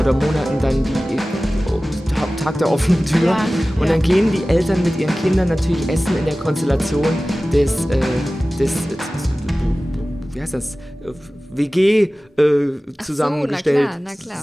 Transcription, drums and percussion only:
0.11 kick medium
0.11 closed hi-hat soft
0.21 snare loud
0.21 clap loud
0.21 closed hi-hat soft
0.21 open hi-hat medium
0.35 snare soft
0.35 closed hi-hat soft
0.45 closed hi-hat medium
0.60 kick medium
0.60 closed hi-hat soft
0.70 closed hi-hat soft
0.70 closed hi-hat medium
0.84 snare soft
0.84 closed hi-hat soft
0.94 snare soft
0.94 closed hi-hat medium
0.94 high conga medium
0.94 low conga medium
1.09 closed hi-hat soft
1.19 snare loud
1.19 clap loud
1.19 closed hi-hat soft
1.19 closed hi-hat medium
1.33 snare medium
1.33 closed hi-hat soft
1.33 low conga medium
1.43 snare loud
1.43 closed hi-hat medium
1.43 low conga medium
1.57 snare soft
1.57 closed hi-hat soft
1.57 high conga medium
1.67 kick loud
1.67 closed hi-hat medium
1.67 closed hi-hat soft
1.82 snare soft
1.92 closed hi-hat medium
1.92 high conga medium
2.06 kick medium
2.06 closed hi-hat soft
2.16 snare loud
2.16 clap loud
2.16 closed hi-hat soft
2.16 closed hi-hat medium
2.41 closed hi-hat medium
2.55 closed hi-hat soft
2.65 closed hi-hat soft
2.65 closed hi-hat medium
2.79 kick medium
2.79 closed hi-hat soft
2.89 snare soft
2.89 closed hi-hat medium
2.89 high conga medium
2.89 low conga medium
3.04 closed hi-hat soft
3.14 snare loud
3.14 clap loud
3.14 closed hi-hat soft
3.14 closed hi-hat medium
3.28 closed hi-hat soft
3.28 low conga medium
3.38 snare medium
3.38 closed hi-hat medium
3.38 low conga medium
3.45 snare medium
3.45 closed hi-hat medium
3.52 snare medium
3.52 closed hi-hat soft
3.52 closed hi-hat medium
3.52 high conga medium
3.58 snare medium
3.58 closed hi-hat medium
3.62 kick loud
3.62 closed hi-hat medium
3.62 closed hi-hat soft
3.76 kick loud
3.87 closed hi-hat medium
3.87 high conga medium
4.01 kick medium
4.01 closed hi-hat soft
4.11 snare loud
4.11 clap loud
4.11 closed hi-hat soft
4.11 open hi-hat medium
4.26 snare soft
4.36 closed hi-hat medium
4.49 kick medium
4.49 closed hi-hat soft
4.60 closed hi-hat soft
4.60 closed hi-hat medium
4.74 snare soft
4.74 closed hi-hat soft
4.84 snare soft
4.84 closed hi-hat medium
4.84 high conga medium
4.84 low conga medium
4.99 closed hi-hat soft
5.08 snare loud
5.08 clap loud
5.08 closed hi-hat loud
5.08 closed hi-hat soft
5.23 snare medium
5.23 closed hi-hat soft
5.23 low conga medium
5.33 kick loud
5.33 closed hi-hat medium
5.33 low conga medium
5.47 closed hi-hat soft
5.47 high conga medium
5.57 kick loud
5.57 closed hi-hat soft
5.57 closed hi-hat medium
5.73 snare soft
5.82 closed hi-hat medium
5.82 high conga medium
5.96 kick medium
5.96 closed hi-hat soft
6.06 snare loud
6.06 clap loud
6.06 closed hi-hat medium
6.06 closed hi-hat soft
6.31 closed hi-hat medium
6.45 closed hi-hat soft
6.56 closed hi-hat soft
6.56 closed hi-hat medium
6.70 kick medium
6.70 closed hi-hat soft
6.80 snare loud
6.80 closed hi-hat medium
6.80 high conga medium
6.80 low conga medium
6.94 closed hi-hat soft
7.04 snare loud
7.04 clap loud
7.04 closed hi-hat soft
7.04 closed hi-hat medium
7.18 closed hi-hat soft
7.18 low conga medium
7.29 snare loud
7.29 closed hi-hat medium
7.29 low conga medium
7.43 closed hi-hat soft
7.43 high conga medium
7.53 kick loud
7.53 closed hi-hat medium
7.53 closed hi-hat soft
7.67 kick medium
7.67 closed hi-hat soft
7.78 closed hi-hat medium
7.78 high conga medium
7.92 kick medium
7.92 closed hi-hat soft
8.02 snare loud
8.02 clap loud
8.02 closed hi-hat soft
8.02 open hi-hat medium
8.16 snare soft
8.16 closed hi-hat soft
8.26 closed hi-hat medium
8.40 kick loud
8.40 closed hi-hat soft
8.51 closed hi-hat soft
8.51 closed hi-hat loud
8.65 snare soft
8.65 closed hi-hat soft
8.75 snare soft
8.75 closed hi-hat medium
8.75 high conga medium
8.75 low conga loud
8.90 closed hi-hat soft
9.00 clap loud
9.00 closed hi-hat soft
9.14 closed hi-hat soft
9.14 low conga medium
9.24 kick loud
9.24 closed hi-hat medium
9.24 low conga medium
9.38 closed hi-hat soft
9.38 high conga medium
9.49 kick loud
9.49 ride bell medium

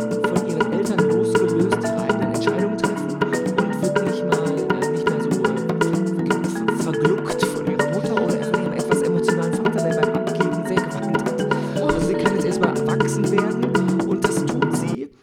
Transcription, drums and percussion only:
0.00 shaker soft
0.11 low bongo medium
0.11 shaker soft
0.24 cross-stick medium
0.36 high bongo loud
0.36 low bongo medium
0.36 shaker medium
0.49 shaker medium
0.60 cross-stick medium
0.60 shaker soft
0.73 low bongo medium
0.85 high bongo medium
0.85 shaker medium
0.98 cross-stick medium
0.98 low bongo medium
0.98 shaker soft
1.11 shaker soft
1.35 cross-stick medium
1.35 low bongo medium
1.35 shaker medium
1.49 shaker medium
1.60 low bongo medium
1.60 shaker soft
1.72 cross-stick medium
1.72 high bongo loud
1.85 shaker medium
1.97 low bongo medium
1.97 shaker medium
2.09 cross-stick medium
2.09 shaker soft
2.22 low bongo medium
2.34 high bongo medium
2.34 shaker medium
2.47 cross-stick medium
2.47 shaker soft
2.59 low bongo medium
2.59 shaker soft
2.84 cross-stick medium
2.84 high bongo medium
2.84 low bongo medium
2.84 shaker medium
2.97 shaker medium
3.09 shaker soft
3.21 cross-stick medium
3.21 high bongo medium
3.21 low bongo medium
3.33 high bongo medium
3.33 shaker medium
3.46 low bongo medium
3.46 shaker medium
3.58 cross-stick medium
3.58 shaker soft
3.82 low bongo medium
3.82 shaker medium
3.96 cross-stick medium
3.96 shaker soft
4.06 low bongo medium
4.06 shaker soft
4.32 cross-stick medium
4.32 high bongo loud
4.32 shaker medium
4.45 low bongo medium
4.45 shaker medium
4.58 shaker soft
4.70 cross-stick medium
4.70 low bongo medium
4.82 high bongo medium
4.82 shaker medium
4.96 shaker medium
5.06 cross-stick medium
5.06 low bongo medium
5.06 shaker soft
5.31 low bongo medium
5.31 shaker medium
5.45 cross-stick medium
5.45 shaker medium
5.57 shaker soft
5.69 high bongo medium
5.69 low bongo medium
5.81 cross-stick medium
5.81 shaker medium
5.93 low bongo medium
5.93 shaker soft
6.06 shaker soft
6.19 low bongo medium
6.30 cross-stick medium
6.30 high bongo medium
6.30 shaker medium
6.44 low bongo medium
6.44 shaker soft
6.56 shaker soft
6.68 cross-stick medium
6.80 high bongo medium
6.80 low bongo medium
6.80 shaker medium
6.94 shaker soft
7.05 cross-stick medium
7.05 low bongo medium
7.05 shaker soft
7.18 high bongo medium
7.30 high bongo medium
7.30 shaker medium
7.42 cross-stick medium
7.42 low bongo medium
7.42 shaker soft
7.55 shaker soft
7.67 low bongo medium
7.79 cross-stick medium
7.79 shaker medium
7.93 shaker soft
8.04 low bongo medium
8.04 shaker soft
8.17 cross-stick medium
8.29 high bongo medium
8.29 low bongo medium
8.29 shaker medium
8.43 shaker soft
8.54 cross-stick medium
8.54 shaker soft
8.66 low bongo medium
8.79 high bongo medium
8.79 shaker medium
8.91 cross-stick medium
8.91 low bongo medium
8.91 shaker soft
9.04 shaker soft
9.28 cross-stick medium
9.28 low bongo medium
9.28 shaker medium
9.42 shaker soft
9.53 low bongo medium
9.53 shaker soft
9.65 cross-stick medium
9.65 high bongo medium
9.79 shaker medium
9.90 low bongo medium
9.90 shaker soft
10.03 cross-stick medium
10.03 shaker soft
10.15 low bongo medium
10.27 high bongo loud
10.27 shaker medium
10.40 cross-stick medium
10.40 shaker soft
10.51 low bongo medium
10.51 shaker soft
10.77 cross-stick medium
10.77 high bongo medium
10.77 low bongo medium
10.77 shaker medium
10.91 shaker soft
11.03 shaker soft
11.14 cross-stick medium
11.14 high bongo medium
11.14 low bongo medium
11.26 high bongo loud
11.26 shaker medium
11.39 low bongo medium
11.39 shaker soft
11.51 cross-stick medium
11.51 shaker soft
11.76 low bongo medium
11.76 shaker medium
11.89 cross-stick medium
11.89 shaker soft
12.01 low bongo medium
12.01 shaker soft
12.26 cross-stick medium
12.26 high bongo medium
12.26 shaker medium
12.38 low bongo medium
12.38 shaker soft
12.52 shaker soft
12.63 cross-stick medium
12.63 low bongo medium
12.76 high bongo medium
12.76 shaker medium
12.89 shaker soft
13.00 cross-stick medium
13.00 low bongo medium
13.00 shaker soft
13.24 low bongo medium
13.24 shaker medium
13.38 cross-stick medium
13.38 shaker soft
13.51 shaker soft
13.62 high bongo medium
13.62 low bongo medium
13.75 cross-stick medium
13.75 shaker medium
13.88 low bongo medium
13.88 shaker soft
14.00 kick loud
14.00 shaker soft
14.11 low bongo medium
14.24 cross-stick loud
14.24 high bongo medium
14.24 shaker medium
14.37 low bongo medium
14.37 shaker medium
14.49 kick loud
14.49 shaker soft
14.62 cross-stick medium
14.73 high bongo medium
14.73 low bongo medium
14.73 shaker medium
14.88 shaker medium

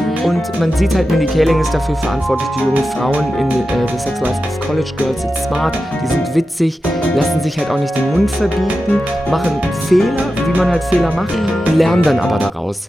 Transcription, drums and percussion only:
0.16 high conga soft
0.16 high timbale medium
0.16 maracas medium
0.35 high conga soft
0.54 high conga medium
0.54 high timbale medium
0.54 maracas medium
0.72 high timbale medium
0.72 maracas soft
0.90 high conga medium
0.90 high timbale medium
0.90 maracas medium
1.10 high conga medium
1.10 low timbale medium
1.28 low timbale medium
1.28 maracas medium
1.46 low conga medium
1.46 low timbale medium
1.46 maracas soft
1.64 high conga soft
1.64 high timbale medium
1.64 maracas medium
1.84 high conga soft
2.02 high conga medium
2.02 high timbale medium
2.02 maracas medium
2.21 high conga soft
2.21 maracas soft
2.39 high conga soft
2.39 high timbale medium
2.39 maracas medium
2.57 high conga soft
2.57 high timbale medium
2.57 maracas medium
2.76 high conga medium
2.76 high timbale medium
2.76 low timbale medium
2.76 maracas medium
2.95 high conga medium
2.95 maracas soft
3.13 high timbale medium
3.13 maracas medium
3.32 high conga soft
3.50 high conga loud
3.50 high timbale medium
3.50 maracas medium
3.69 high conga soft
3.69 high timbale medium
3.69 maracas soft
3.88 high conga soft
3.88 high timbale medium
3.88 maracas medium
4.06 high conga soft
4.06 maracas medium
4.25 high conga medium
4.25 high timbale medium
4.25 low timbale medium
4.25 maracas medium
4.43 high timbale medium
4.43 maracas soft
4.62 high conga soft
4.62 high timbale medium
4.62 maracas medium
4.81 high conga soft
4.98 high conga medium
4.98 high timbale medium
4.98 maracas medium
5.17 high conga soft
5.17 maracas soft
5.36 high conga soft
5.36 high timbale medium
5.36 maracas medium
5.55 high conga soft
5.55 high timbale medium
5.73 high conga medium
5.73 high timbale medium
5.73 low timbale medium
5.73 maracas medium
5.91 high conga medium
5.91 maracas soft
6.10 low conga medium
6.10 high timbale medium
6.10 maracas medium
6.84 low conga loud
6.84 high timbale loud
6.84 maracas loud
7.03 low conga medium
7.03 high timbale medium
7.03 maracas medium
7.21 low conga medium
7.21 high timbale medium
7.21 maracas medium
7.58 high conga soft
7.58 high timbale medium
7.58 maracas medium
7.77 high conga soft
7.77 maracas soft
7.95 high conga medium
7.95 high timbale medium
7.95 low timbale medium
7.95 maracas medium
8.14 maracas soft
8.33 high conga soft
8.33 high timbale medium
8.33 maracas medium
8.52 high conga soft
8.52 high timbale medium
8.52 maracas soft
8.70 high conga medium
8.70 high timbale loud
8.70 low timbale medium
8.70 maracas medium
8.89 maracas soft
9.07 high conga soft
9.07 high timbale medium
9.07 maracas medium
9.26 high conga soft
9.26 maracas soft
9.44 high conga medium
9.44 high timbale medium
9.44 low timbale medium
9.44 maracas medium
9.63 high conga soft
9.63 low conga medium
9.63 high timbale medium
9.63 maracas soft
9.81 high conga soft
9.81 low conga medium
9.81 maracas medium
10.00 high conga soft
10.00 maracas soft
10.18 high conga medium
10.18 high timbale medium
10.18 low timbale medium
10.18 maracas medium
10.36 high conga medium
10.36 high timbale medium
10.36 maracas soft
10.55 high conga soft
10.55 high timbale medium
10.55 maracas medium
10.73 high conga soft
10.73 maracas soft
10.92 high conga medium
10.92 high timbale medium
10.92 low timbale medium
10.92 maracas medium
11.11 maracas soft
11.29 high conga soft
11.29 high timbale medium
11.29 maracas medium
11.47 high conga soft
11.47 high timbale medium
11.47 maracas soft
11.66 high conga medium
11.66 high timbale medium
11.66 low timbale medium
11.66 maracas medium
11.85 high conga medium
11.85 maracas soft
12.04 high conga soft
12.04 high timbale medium
12.04 maracas medium
12.22 high conga soft
12.22 maracas soft
12.40 high conga medium
12.40 high timbale medium
12.40 low timbale medium
12.40 maracas medium

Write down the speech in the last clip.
und man sieht halt, Mindy Kaling ist dafür verantwortlich, die jungen Frauen in äh, The Sex Life of College Girls sind smart, die sind witzig, lassen sich halt auch nicht den Mund verbieten, machen Fehler, wie man halt Fehler macht und lernen dann aber daraus.